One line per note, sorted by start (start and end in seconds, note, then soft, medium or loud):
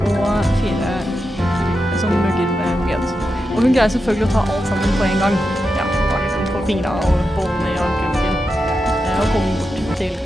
0.00 0.22 G2 medium
0.00 0.15 E3 medium
0.00 1.43 E3 medium
0.00 0.16 G3 medium
0.00 1.43 G3 medium
0.00 0.15 C4 medium
0.00 1.04 C4 medium
0.00 2.09 C4 medium
0.00 1.05 E4 medium
0.00 0.14 G4 medium
0.00 1.45 E5 medium
0.15 0.66 G3 soft
0.15 0.66 C4 soft
0.15 0.67 G4 soft
0.34 0.56 G2 loud
0.34 1.89 G5 medium
0.67 0.85 C3 medium
0.67 0.85 E3 medium
0.67 0.85 G3 medium
0.67 0.85 C4 medium
0.67 0.84 G4 medium
0.85 1.04 G3 soft
0.85 1.04 C4 medium
0.85 1.03 G4 soft
1.05 1.21 E3 medium
1.05 1.22 G3 medium
1.05 1.21 C4 medium
1.05 1.19 G4 medium
1.21 1.39 G3 soft
1.21 1.38 C4 soft
1.21 1.38 G4 soft
1.38 2.30 F2 loud
1.38 1.92 F2 medium
1.38 1.91 C3 medium
1.38 4.26 F3 medium
1.38 1.91 F3 medium
1.38 1.91 A3 medium
1.38 1.90 C4 medium
1.38 1.76 F4 medium
1.38 1.90 F4 medium
1.38 1.76 A4 medium
1.75 5.08 A3 medium
1.75 2.08 G4 medium
1.75 2.09 B4 medium
1.91 2.09 F3 soft
1.91 2.08 A3 soft
1.91 2.08 C4 soft
1.91 2.08 F4 soft
2.06 2.45 F2 medium
2.06 2.45 C3 medium
2.06 2.45 F3 medium
2.06 2.45 A3 medium
2.06 4.65 C4 medium
2.06 2.46 C4 medium
2.06 2.77 F4 medium
2.06 2.46 F4 medium
2.06 2.78 A4 medium
2.46 2.63 F3 medium
2.46 2.62 A3 soft
2.46 2.62 C4 medium
2.46 2.61 F4 medium
2.62 2.96 F3 soft
2.62 2.96 A3 soft
2.62 2.96 C4 soft
2.62 2.95 F4 soft
2.77 3.03 C2 medium
2.77 3.45 F4 medium
2.77 3.46 A4 medium
2.77 4.46 F5 medium
2.96 3.48 F3 soft
2.96 3.48 A3 soft
2.96 3.48 C4 soft
2.96 3.49 F4 soft
3.16 3.39 C2 medium
3.16 4.61 A5 medium
3.49 3.68 F2 medium
3.49 3.68 C3 medium
3.49 3.68 F3 medium
3.49 3.68 A3 medium
3.49 3.68 C4 medium
3.49 3.67 F4 medium
3.68 3.86 F3 soft
3.68 3.87 A3 soft
3.68 3.87 C4 soft
3.68 3.87 F4 soft
3.87 4.04 F3 soft
3.87 4.04 A3 medium
3.87 4.03 C4 medium
3.87 4.03 F4 medium
4.04 4.20 F3 soft
4.04 4.21 A3 soft
4.04 4.20 C4 soft
4.04 4.21 F4 soft
4.14 4.26 F4 soft
4.14 4.27 A4 medium
4.20 4.75 G2 medium
4.20 5.14 G2 medium
4.20 4.75 D3 medium
4.20 4.74 G3 medium
4.20 7.10 G3 medium
4.20 4.74 B3 medium
4.20 4.73 D4 medium
4.20 4.62 D4 medium
4.20 4.73 G4 medium
4.25 4.64 G4 medium
4.59 7.70 B3 medium
4.59 4.86 G4 medium
4.59 4.86 B4 medium
4.74 4.92 G3 soft
4.74 4.92 B3 soft
4.74 4.92 D4 soft
4.74 4.92 G4 soft
4.87 4.96 A4 soft
4.87 4.96 C5 medium
4.93 5.29 G2 medium
4.93 5.29 D3 medium
4.93 5.28 G3 medium
4.93 5.28 B3 medium
4.93 7.73 D4 medium
4.93 5.29 D4 medium
4.93 5.30 G4 medium
4.93 5.30 B4 medium
5.29 5.46 G3 soft
5.29 5.46 B3 medium
5.29 5.45 D4 medium
5.29 5.45 G4 medium
5.29 5.65 A4 medium
5.29 5.66 C5 medium
5.46 5.81 G3 soft
5.46 5.81 B3 soft
5.46 5.81 D4 soft
5.46 5.79 G4 soft
5.63 5.88 D2 medium
5.63 6.71 B4 medium
5.63 6.72 D5 medium
5.63 7.19 G5 medium
5.81 6.34 G3 soft
5.81 6.34 B3 soft
5.81 6.34 D4 soft
5.81 6.34 G4 soft
6.00 6.23 D2 medium
6.00 7.35 B5 medium
6.34 6.52 G2 medium
6.34 6.53 D3 medium
6.34 6.53 G3 medium
6.34 6.53 B3 medium
6.34 6.52 D4 medium
6.34 6.52 G4 medium
6.53 6.69 G3 soft
6.53 6.71 B3 soft
6.53 6.71 D4 soft
6.53 6.71 G4 medium
6.71 6.88 G3 soft
6.71 6.89 B3 medium
6.71 6.88 D4 medium
6.71 6.88 G4 medium
6.89 7.06 G3 soft
6.89 7.06 B3 soft
6.89 7.06 D4 soft
6.89 7.06 G4 soft
6.98 7.07 G4 soft
6.98 7.08 B4 medium
7.06 7.98 D2 loud
7.06 7.60 D3 medium
7.06 9.87 E3 medium
7.06 7.59 A3 medium
7.06 7.58 D4 medium
7.06 7.42 E4 medium
7.06 7.58 E4 medium
7.06 7.42 A4 medium
7.42 9.94 A3 medium
7.42 7.74 A4 medium
7.42 7.75 C5 medium
7.59 7.75 A3 soft
7.59 7.75 D4 soft
7.59 7.75 E4 soft
7.76 8.11 D3 medium
7.76 8.12 A3 medium
7.76 9.94 D4 medium
7.76 8.12 D4 medium
7.76 8.13 E4 medium
7.76 8.10 A4 medium
7.76 8.11 C5 medium
8.12 8.65 D3 soft
8.12 8.65 A3 medium
8.12 8.65 D4 soft
8.12 8.65 E4 medium
8.12 8.50 B4 medium
8.12 8.49 D5 medium
8.46 8.71 A1 medium
8.46 9.54 A4 medium
8.46 9.94 E5 medium
8.46 9.54 E5 medium
8.66 9.16 A3 soft
8.66 9.17 D4 soft
8.66 9.17 E4 soft
8.83 9.05 A1 medium
8.83 9.94 A5 medium
9.17 9.35 D3 medium
9.17 9.35 A3 medium
9.17 9.34 D4 medium
9.17 9.33 E4 medium
9.35 9.52 A3 soft
9.35 9.52 D4 soft
9.35 9.53 E4 medium
9.53 9.70 D3 medium
9.53 9.70 A3 medium
9.53 9.70 D4 medium
9.53 9.69 E4 medium
9.70 9.85 A3 soft
9.70 9.85 D4 medium
9.70 9.85 E4 soft
9.85 9.94 E2 medium
9.85 9.94 B2 medium
9.85 9.94 E3 medium
9.85 9.94 A3 medium
9.85 9.94 D4 medium
9.85 9.94 E4 medium
9.90 9.94 A4 medium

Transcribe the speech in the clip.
Og fire sånn mugger med mjød. Og hun greier selvfølgelig å ta alt sammen på en gang. Ja, var liksom på fingra og bollene i armkroken. eh, Og kom bort til